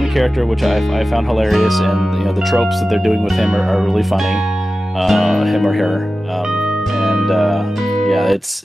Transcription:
Already playing: C#2 G#3 D#4 F4 G#4 C#5
0.60 G#3 D#4 F4 G#4
1.50 F#2 F#3 C#4 F#4 A#4 D#5
2.41 F5
3.29 F#2 F#3 C#4 F#4 A#4 F#5
4.18 F#3 C#4 F#4 A#4 G#5
5.07 G#2 D#3 G#3 B3 D#4 A#4 F#5
6.45 D#5
6.86 G#2 G#3 B3 D#4 A#4 D#5
7.76 G#3 B3 D#4 B4

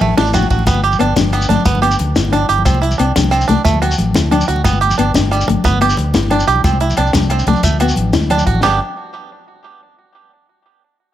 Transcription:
Already playing: B3
0.01 A1 A3, ride, low conga
0.17 A1 D4 E4, snare, ride, muted conga
0.26 shekere
0.34 D4 F#4, ride, low conga, low agogo, shekere
0.42 high conga, low conga, shekere
0.50 A1 F#4, kick, ride, shekere
0.59 low conga
0.67 G1 B3, kick, closed hi-hat, muted conga, low agogo, shekere
0.74 high conga
0.84 G4, closed hi-hat
0.92 low conga, shekere
0.99 G1 B3 D4, closed hi-hat, low agogo
1.16 G1 D4, snare, closed hi-hat, muted conga, low conga, shekere
1.24 high conga
1.33 B3, closed hi-hat, low agogo, shekere
1.41 shekere
1.49 G1 A3 D4, snare, closed hi-hat, low conga
1.65 G1 B3, kick, closed hi-hat, muted conga, shekere
1.75 high conga, low conga
1.82 B3 G4, closed hi-hat, low agogo
1.91 shekere
1.99 D2, closed hi-hat, low conga
2.16 G1 E4, snare, closed hi-hat, muted conga, shekere
2.25 high conga
2.32 D4, closed hi-hat, low conga, low agogo
2.42 low conga
2.49 G1 G4, closed hi-hat, low conga, shekere
2.58 low conga
2.65 C2 C4, kick, closed hi-hat, muted conga, low agogo, shekere
2.75 high conga
2.82 E4, closed hi-hat
2.91 low conga, shekere
2.98 C2 C4 D4, closed hi-hat, low agogo
3.16 C2 D4, snare, closed hi-hat, muted conga, low conga, shekere
3.24 high conga
3.31 C4, closed hi-hat, low agogo, shekere
3.41 shekere
3.48 C2 A3 D4, snare, closed hi-hat, low conga
3.65 D2 A3, kick, closed hi-hat, muted conga, shekere
3.74 high conga, low conga
3.82 F#4, muted nylon-string guitar stroke, closed hi-hat, low agogo
3.91 shekere
3.98 A1, closed hi-hat, low conga, shekere
4.14 D2 E4, snare, closed hi-hat, muted conga, shekere
4.31 D4, closed hi-hat, low conga, low agogo
4.41 low conga, shekere
4.48 D2 F#4, closed hi-hat, low conga
4.56 low conga
4.64 G1 B3, kick, closed hi-hat, muted conga, low agogo, shekere
4.73 high conga
4.81 G4, closed hi-hat
4.89 low conga, shekere
4.98 G1 B3 D4, closed hi-hat, low agogo
5.14 G1 D4, snare, closed hi-hat, muted conga, low conga, shekere
5.22 high conga
5.31 G3, closed hi-hat, low agogo, shekere
5.41 shekere
5.48 G1 A3, muted five-string banjo stroke, closed hi-hat, low conga
5.64 G1 B3, kick, closed hi-hat, muted conga, shekere
5.73 low conga
5.81 B3 G4, closed hi-hat, low agogo
5.90 shekere
5.97 D2, closed hi-hat, low conga, shekere
6.14 G1 E4, snare, closed hi-hat, muted conga, shekere
6.23 high conga
6.30 D4, closed hi-hat, low conga, low agogo
6.39 low conga, shekere
6.48 B1 G4, closed hi-hat, low conga, shekere
6.56 low conga
6.64 C2 C4, kick, closed hi-hat, muted conga, low agogo, shekere
6.73 high conga
6.80 E4, closed hi-hat
6.90 low conga, shekere
6.97 C2 C4 D4, closed hi-hat, low agogo
7.07 shekere
7.13 C2 D4, snare, closed hi-hat, muted conga, low conga, shekere
7.22 high conga, low conga, shekere
7.30 C4, closed hi-hat, low agogo
7.39 shekere
7.47 C2 A3 D4, snare, closed hi-hat, low conga
7.56 shekere
7.63 D2 A3, kick, closed hi-hat, muted conga, low conga, shekere
7.72 high conga, low conga
7.80 B3 F#4, closed hi-hat, low agogo, shekere
7.89 shekere
7.96 A1, closed hi-hat, low conga
8.13 D2 E4, snare, closed hi-hat, muted conga, shekere
8.21 high conga, low conga, shekere
8.30 D4, muted nylon-string guitar stroke, closed hi-hat, low conga, low agogo, shekere
8.38 shekere
8.47 A1 F#4, kick, closed hi-hat
8.55 low conga
8.63 G1 G3 B3 D4 G4, snare, crash, muted conga, low agogo, shekere

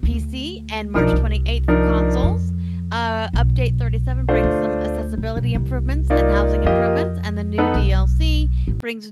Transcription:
0.03 D2
0.95 B1 F3 D4 D#4 A#4
1.12 C2
1.68 F3 D4 D#4 A#4
2.23 F2
3.33 B1
4.28 A3 D4 F4 C5
4.43 D2
5.17 C2
5.36 B1
5.55 C2
6.10 A#3 D#4 F4 D5
6.64 F2 A#3 F4 G4 D#5
7.58 B3 D#4 A4 B4
7.74 B1
8.68 A1

